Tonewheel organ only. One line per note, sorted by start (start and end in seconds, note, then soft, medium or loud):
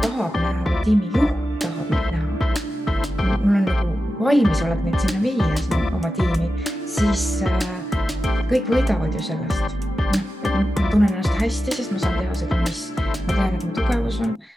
0.34 0.51 G3 medium
0.34 0.51 D4 medium
0.34 0.52 C5 medium
0.66 0.83 F3 loud
0.66 0.83 E4 medium
0.66 0.83 D5 loud
1.14 1.29 F3 medium
1.14 1.30 E4 medium
1.14 1.30 D5 medium
1.92 2.09 A3 loud
1.92 2.09 E4 medium
1.92 2.10 C5 loud
2.41 2.56 A3 medium
2.41 2.56 E4 medium
2.41 2.56 C5 medium
2.87 3.04 A3 medium
2.87 3.04 E4 medium
2.87 3.04 C5 medium
3.19 3.36 A3 medium
3.19 3.36 G4 medium
3.19 3.36 C5 loud
3.67 3.82 A3 medium
3.67 3.82 G4 medium
3.67 3.82 C5 medium
4.45 4.62 G3 medium
4.45 4.62 D4 medium
4.45 4.62 C5 loud
4.93 5.08 G3 medium
4.93 5.09 D4 medium
4.93 5.09 C5 medium
5.39 5.57 G3 medium
5.39 5.57 D4 medium
5.39 5.57 C5 medium
5.71 5.88 F3 loud
5.71 5.88 E4 medium
5.71 5.88 D5 loud
6.19 6.35 F3 medium
6.19 6.35 E4 medium
6.19 6.35 D5 medium
6.97 7.14 A3 medium
6.97 7.15 E4 medium
6.97 7.15 C5 loud
7.46 7.61 A3 medium
7.46 7.61 E4 medium
7.46 7.61 C5 medium
7.92 8.09 A3 medium
7.92 8.09 E4 medium
7.92 8.10 C5 medium
8.24 8.41 A3 loud
8.24 8.41 G4 medium
8.24 8.41 C5 loud
8.72 8.87 A3 medium
8.72 8.87 G4 medium
8.72 8.88 C5 medium
9.50 9.67 G3 medium
9.50 9.67 D4 medium
9.50 9.67 C5 loud
9.98 10.14 G3 medium
9.98 10.14 D4 medium
9.98 10.14 C5 medium
10.45 10.62 G3 medium
10.45 10.62 D4 medium
10.45 10.62 C5 medium
10.76 10.93 F3 loud
10.76 10.94 E4 medium
10.76 10.94 D5 loud
11.25 11.40 F3 medium
11.25 11.40 E4 medium
11.25 11.40 D5 medium
12.03 12.20 A3 medium
12.03 12.20 E4 medium
12.03 12.20 C5 loud
12.51 12.66 A3 medium
12.51 12.66 E4 medium
12.51 12.66 C5 medium
12.97 13.14 A3 medium
12.97 13.15 E4 medium
12.97 13.15 C5 medium
13.29 13.46 A3 loud
13.29 13.46 G4 medium
13.29 13.46 C5 loud
13.77 13.92 A3 medium
13.77 13.93 G4 medium
13.77 13.93 C5 medium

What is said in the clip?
tahab näha või tiimi juht tahab neid näha, mul on nagu valmisolek neid sinna viia, sinna oma tiimi, siis äh, kõik võidavad ju sellest. Noh, et ma tunnen ennast hästi, sest ma saan teha seda, mis ma tean, et mu tugevus on